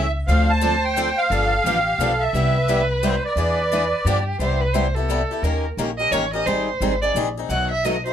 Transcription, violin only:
Already playing: E5
0.28 C5
1.31 A4
1.66 G4
2.00 A4
2.33 B4
3.38 B4
4.06 G4
4.41 C5
4.61 B4
4.73 C5
4.94 A4
5.43 A#4
5.98 D#5
6.12 C#5
6.34 D#5
6.46 C5
7.02 D5
7.50 F#5
7.71 E5
7.85 D#5
8.06 C5

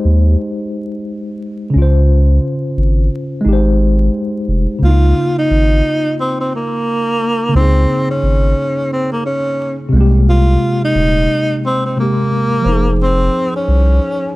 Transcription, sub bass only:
0.05 D#2
1.75 C#2
2.77 G#1
3.45 G#1
4.48 F1
4.82 C#2
5.51 G#1
7.55 C#2
8.23 G#1
9.93 C2
10.95 D#1
12.65 F1
13.68 C2

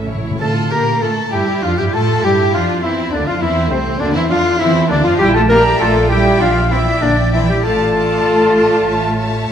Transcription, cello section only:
Already playing: A2
0.41 A3
0.72 A#3
1.03 A3
1.33 G3
1.64 F3
1.79 G3
1.94 A3
2.25 G3
2.55 F3
2.84 E3
3.14 D3
3.29 F3
3.43 E3
3.72 C3
4.01 D3
4.16 E3
4.30 F3
4.61 E3
4.90 D3
5.05 F3
5.20 G3
5.35 A3
5.50 A#3
5.80 A3
6.10 G3
6.40 F3
6.71 E3
7.02 D3
7.33 E3
7.49 G3
7.64 A3

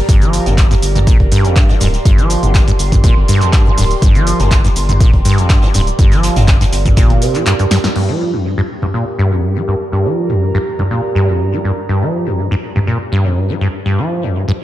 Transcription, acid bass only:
0.09 G2
0.22 F3
0.46 F2
0.58 G2
0.71 G2
0.95 G2
1.07 A#2
1.32 G2
1.45 F2
1.56 G2
1.69 G3
1.81 G2
2.05 G2
2.18 F3
2.43 F2
2.55 G2
2.68 G2
2.92 G2
3.04 A#2
3.28 G2
3.41 F2
3.53 G2
3.66 G3
3.78 G2
4.02 G2
4.15 F3
4.40 F2
4.51 G2
4.64 G2
4.89 G2
5.00 A#2
5.25 G2
5.38 F2
5.50 G2
5.63 G3
5.74 G2
5.99 G2
6.12 F3
6.36 F2
6.48 G2
6.61 G2
6.86 G2
6.97 A#2
7.22 C3
7.35 F3
7.46 G2
7.59 G2
7.71 G2
7.84 G2
7.96 G2
8.09 F3
8.33 F2
8.45 G2
8.58 G2
8.82 G2
8.94 A#2
9.19 G2
9.32 F2
9.43 G2
9.56 G3
9.68 G2
9.92 G2
10.05 F3
10.30 F2
10.42 G2
10.54 G2
10.79 G2
10.91 A#2
11.15 G2
11.28 F2
11.40 G2
11.53 G3
11.64 G2
11.89 G2
12.02 F3
12.27 F2
12.38 G2
12.51 G2
12.76 G2
12.87 A#2
13.12 G2
13.25 F2
13.37 G2
13.49 G3
13.61 G2
13.86 G2
13.99 F3
14.23 F2
14.35 G2
14.48 G2

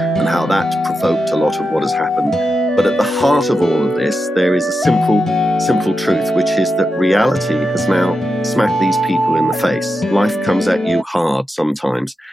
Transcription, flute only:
Already playing: E5
0.59 F#5
0.98 E5
1.44 G5
1.85 F#5
2.26 E5
2.68 D5
3.10 B4
3.57 A4
3.98 C#5
4.39 D5
4.82 F#5
5.25 F#5
6.06 E5
6.90 C#5
7.31 D5
8.19 D5
8.63 A5
9.11 A5
9.53 C#5
9.96 D5
10.08 C#5
10.12 D5
10.83 E5

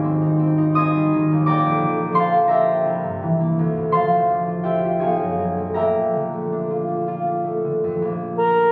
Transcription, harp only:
Already playing: G#1 D#2 D#3 G3 G4 G#4 C5 D5 F5 G#5
0.04 C4
0.22 D#4
0.39 C4
0.58 D#4
0.75 C4 D#5 G#5 C6 D#6
0.95 G3
1.13 D#3
1.31 D#2
1.46 A#1 D5 G5 A#5 D6
1.66 F2
1.82 D3
2.00 F3
2.12 D4 C5 C6
2.17 F5 A5
2.34 G4
2.48 D4 A#4 E5 G5 A#5
2.67 F4
2.85 C2
3.04 G2
3.23 E3
3.40 A#3
3.59 D2
3.76 A2
3.92 F3 C5 F5 A5 C6
4.11 A3
4.30 D4
4.47 F4
4.64 D4 G4 C5 E5 G5
4.85 F4
4.99 B1 G#4 C#5 G#5
5.03 F5
5.21 F#2
5.39 F#3
5.58 A3
5.74 A#1 A#4 E5 G5 A#5
5.95 F2
6.14 D3
6.33 A3
6.52 D4
6.70 F4
6.88 D4
7.08 F4
7.27 D4
7.44 A3
7.64 D3
7.84 F2
8.02 A#1

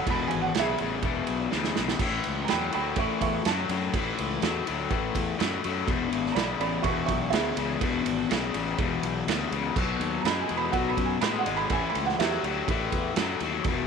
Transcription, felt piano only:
0.10 B5
0.28 G#5
0.42 F#5
0.58 G#4 E5
2.45 A#5
2.50 G5 B5
2.75 G5 B5
2.99 E5 C#6
3.22 E5 C#6
3.47 A5
6.32 D5 A#5 B5
6.61 D5 B5
6.82 E5 C#6
7.06 E5 C#6
7.30 G#4 E5
10.21 A#5
10.26 B5
10.41 G#5
10.57 B5
10.72 F#5
10.89 B5
11.06 G#5
11.21 B5
11.39 F#5
11.57 B5
11.73 G#5
11.90 B5
12.06 F#5
12.19 G4 E5

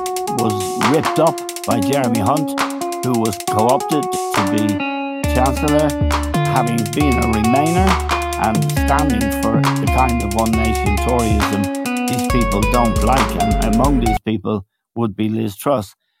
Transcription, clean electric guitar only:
Already playing: F#4
0.28 G#4
0.38 F#4
1.05 F4
1.70 C#4
2.03 B3
2.15 C#4
2.81 F4
3.48 F#4
3.80 G#4
3.92 F#4
4.37 D4
4.80 C#4
5.24 D4
5.57 C#4
5.68 D4
6.34 F4
7.01 F#4
7.34 G#4
7.44 F#4
8.11 F4
8.77 C#4
9.10 B3
9.21 C#4
9.87 F4
10.53 F#4
10.86 G#4
10.98 F4
11.42 C#4
11.86 B3
12.30 C#5
12.62 B4
12.74 C#5
13.40 F5
14.06 F#5

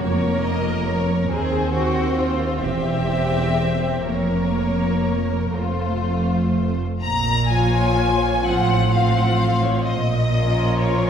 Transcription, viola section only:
Already playing: A#3
1.31 C4
2.62 C4
4.05 A#3
5.52 A3
7.50 F3 F4
8.46 F3 C4
8.92 F3 C4
10.32 F3 C#4

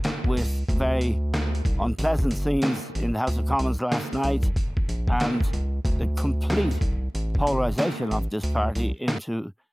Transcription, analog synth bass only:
0.37 C#2
0.69 D2
1.65 C2
1.98 A1
2.31 G1
2.95 A1
3.27 D2
3.60 C2
4.12 C2
4.24 C2
4.89 A#1
5.53 C#2
5.85 D2
6.82 C2
7.15 A1
7.47 G1
8.11 A1
8.43 D2
8.76 C2

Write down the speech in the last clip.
with very unpleasant scenes in the House of Commons last night and the complete polarization of this party into